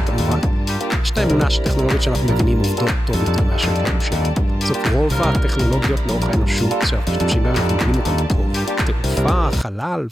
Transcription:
Already playing: G3 D4 D#4 F4 G4 A4 D5 A5
0.07 closed hi-hat
0.18 D#2 G3 D4 D#4 F4 A4, open hi-hat
0.32 closed hi-hat
0.43 G2 F4 A#4, kick, closed hi-hat
0.67 G3 G4, open hi-hat
0.80 G3 A#3 D4 F4 G4, closed hi-hat
0.91 kick, clap, closed hi-hat
1.16 C2 G3 C4 D4 E4 A#4 D5 A#5, open hi-hat
1.29 C2 G3 C4 D4 E4 A#4, closed hi-hat
1.41 kick, closed hi-hat
1.65 C2 G3 C4 D4 E4 A#4, kick, open hi-hat
1.79 closed hi-hat
1.90 kick, clap, closed hi-hat
2.03 closed hi-hat
2.15 C2, open hi-hat
2.28 A#1 G3 A#3 D4 F4 A#4, closed hi-hat
2.39 G2 F4 A#4 A5, kick, closed hi-hat
2.64 open hi-hat
2.77 G3 A#3 D4 F4 A4, closed hi-hat
2.88 kick, clap, closed hi-hat
3.13 F2 G3 D4 D#4 F4 G4 A4 D5, open hi-hat
3.26 F2 G3 D4 D#4 F4 A4, closed hi-hat
3.38 kick, closed hi-hat
3.51 G3 D4 D#4 F4 A4
3.62 F2, clap, open hi-hat
3.76 closed hi-hat
3.87 F2 D4 D#4 F4 A4, kick, clap, closed hi-hat
4.00 closed hi-hat
4.12 D#2 G3 D4 D#4 F4 A4, open hi-hat
4.25 closed hi-hat
4.36 G2 F4 A#4 A5, kick, closed hi-hat
4.61 G3 G4, open hi-hat
4.74 G3 A#3 D4 F4 G4, closed hi-hat
4.85 kick, clap, closed hi-hat
5.10 C2 G3 A#3 C4 D4 E4 A#4 D5 A#5, open hi-hat
5.23 C2 G3 C4 D4 E4 A#4, closed hi-hat
5.35 kick, closed hi-hat
5.59 C2 G3 C4 D4 E4 A#4, kick, open hi-hat
5.73 closed hi-hat
5.84 C2, kick, clap, closed hi-hat
5.97 closed hi-hat
6.09 A#1, open hi-hat
6.22 G3 A#3 D4 F4 A#4, closed hi-hat
6.33 G2 F4 A#4 A5, kick, closed hi-hat
6.58 open hi-hat
6.71 G3 A#3 D4 F4 A4, closed hi-hat
6.82 kick, clap, closed hi-hat
7.07 F2 G3 D4 D#4 F4 G4 A4 D5, open hi-hat
7.20 F2 G3 D4 D#4 F4 A4, closed hi-hat
7.31 kick, closed hi-hat
7.44 G3 D4 D#4 F4 A4
7.56 F2, clap, open hi-hat
7.69 closed hi-hat
7.80 F2 G3 D4 D#4 A4, kick, clap, closed hi-hat
7.94 closed hi-hat
8.05 D#2 G3 D4 D#4 F4 A4, open hi-hat
8.18 closed hi-hat
8.30 G2 F4 A#4 A5, kick, closed hi-hat
8.54 G3 G4, open hi-hat
8.67 G3 A#3 D4 F4 G4, closed hi-hat
8.79 kick, clap, closed hi-hat
9.03 C2 G3 C4 D4 E4 A#4 D5 A#5, open hi-hat
9.16 C2 G3 C4 D4 E4 A#4, closed hi-hat
9.28 kick, closed hi-hat
9.53 C2, kick, open hi-hat

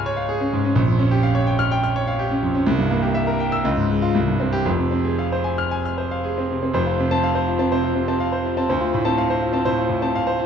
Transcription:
Already playing: C#2 G#2 C#4 G#4 C#5 F5 G#5 F6
0.06 C#5
0.17 F5
0.29 G#4
0.41 C#4
0.53 G#2
0.65 C#4
0.75 A#1
0.88 F2
0.99 C#4
1.11 G4
1.23 F5
1.35 C#5
1.47 G5
1.59 F6
1.71 G5
1.83 F6
1.96 C#5
2.07 F5
2.19 G4
2.31 C#4
2.43 F2
2.55 C#4
2.66 C2
2.79 G2
2.91 A#3
3.02 G4
3.14 E5
3.27 A#4
3.40 G5
3.52 E6
3.65 C#2
3.77 G#2
3.90 G#3
4.02 F4
4.15 C2
4.28 G2
4.40 C4
4.53 G4
4.65 F1 F2
4.79 C3
4.91 C4
5.05 G#4
5.19 F5
5.32 C5
5.44 G#5
5.58 F6
5.71 G#5
5.85 F6
5.98 C5
6.11 F5
6.24 G#4
6.38 C4
6.51 C3
6.63 C4
6.73 F1 F2 C5
6.86 F4
7.00 C3
7.11 C4 A5
7.23 F5
7.35 C5
7.48 F4
7.59 C4 A5
7.71 C3 C5
7.83 F4
7.95 C3
8.08 C4 A5
8.20 F5
8.32 C5
8.45 F4
8.57 C4 A5
8.69 D2 C5
8.81 F4
8.94 A2
9.05 C4 A5
9.18 F5
9.30 C5
9.42 F4
9.53 C4 A5
9.65 A2 C5
9.78 F4
9.89 A2
10.02 C4 A5
10.15 F5
10.27 C5
10.39 F4

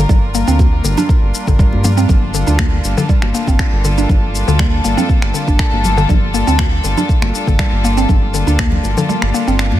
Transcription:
Already playing: G3 A#3 D4 F4 A#4
0.09 G1 G3, kick, low conga, shaker
0.35 A#3, shaker
0.48 D2 C4, shaker
0.59 kick, high conga, shaker
0.84 G1 D3, high conga, shaker
0.97 D4, low conga, shaker
1.09 kick, high conga, shaker
1.22 G1
1.35 shaker
1.47 G1 D3, kick, shaker
1.59 G3, kick, shaker
1.73 G2, high conga
1.84 A#3, low conga, shaker
1.97 C4, shaker
2.09 G1 A4, kick, low conga, shaker
2.34 D3, shaker
2.47 D2 D4, shaker
2.59 finger snap, kick, high conga, shaker
2.84 G1, shaker
2.97 D3, low conga, shaker
3.09 G3, kick, shaker
3.22 G1, finger snap, high conga
3.34 A#3, shaker
3.47 G1 C4, kick, high conga, shaker
3.59 finger snap, kick, shaker
3.73 G1
3.85 D3, shaker
3.98 D4, shaker
4.09 G1, kick, low conga, shaker
4.35 shaker
4.48 D2 D3, shaker
4.59 G3, finger snap, kick, high conga, shaker
4.84 G1 A#3, high conga, shaker
4.97 C4, low conga, shaker
5.09 kick, high conga, shaker
5.22 G1, finger snap
5.34 D3, shaker
5.47 G1 D4, kick, shaker
5.59 finger snap, kick, shaker
5.72 G1, high conga
5.84 low conga, shaker
5.97 D3, shaker
6.09 G1 G3, kick, low conga, shaker
6.34 A#3, shaker
6.47 D2 C4, shaker
6.59 finger snap, kick, high conga, shaker
6.84 G1 D3, shaker
6.97 D4, low conga, shaker
7.09 kick, shaker
7.22 G1, finger snap, high conga
7.35 shaker
7.47 G1 D3, kick, high conga, shaker
7.59 G3, finger snap, kick, shaker
7.72 G1
7.84 A#3, shaker
7.97 C4, shaker
8.09 G1, kick, low conga, shaker
8.34 D3, shaker
8.47 D2 D4, shaker
8.59 finger snap, kick, high conga, shaker
8.72 low conga
8.83 G1, high conga, shaker
8.97 D3, low conga, shaker
9.09 G3, high conga, shaker
9.22 G1, finger snap
9.34 A#3, shaker
9.47 G1 C4, shaker
9.59 finger snap, shaker
9.72 G2, high conga

